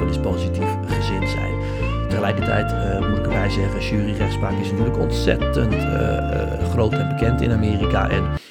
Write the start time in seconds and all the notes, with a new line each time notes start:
Already playing: C4 C5
0.00 D2 C4 D4 F4 A4
0.29 F2 F3 C4 D4 A4
0.58 G2 C4 D4 F4 A4
0.62 C4
0.88 G1 G2 D3 F3 A#3 D4 F4 A#4 A5
0.92 A#4
1.19 F3 A#3 D4 A#4 C5
1.49 F3 A#3 D4 A#4
1.79 A1 F3 A#3 D4 A#4 D5
2.09 G2 D3 F3 A#3 D4 A#4
2.39 G1 A#3 D4 F4 A4 A#4 F5
2.43 F3
2.69 A#1 F3 A#3 D4 A#4
2.98 F1 F3 A#3 D4 F4 A4 A#4 D5
3.29 G1 G2 D3 F3 A#3 D4 F4 G4 A#4 C5
3.59 F3 A#3 D4 A#4
3.89 F3 A#3 D4 A#4
4.19 G1 F3 A#3 D4 A#4
4.49 G2 D3 F3 A#3 D4 A#4
4.78 G1 A#3 D4 F4 A#4 A5
4.83 F3
5.09 A#1 F3 A#3 D4 A#4
5.39 C2 A#3 D4 F4 A4 A#4 D5
5.43 F3
5.69 D2 D3 F3 C4 D4 F4 A4 F5
6.00 C4 D4 A4
6.29 F3 C4 D4 A4
6.59 F2 C4 D4 A4
6.90 D3 F3 C4 D4 A4 F5
7.19 D2 C4 D4 F4 A4
7.23 C4
7.50 F2 F3 C4 D4 A4
7.80 C2 C4 D4 F4 A4 D5
8.09 D2 D3 F3 C4 D4 F4 A4
8.13 A4